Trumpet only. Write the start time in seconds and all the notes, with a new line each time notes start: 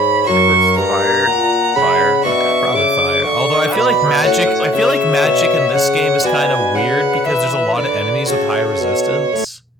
Already playing: C#5
0.28 A#4
1.27 F#5
2.25 E5
3.24 D5
4.24 C#5
6.25 B4
8.29 A4
9.33 A4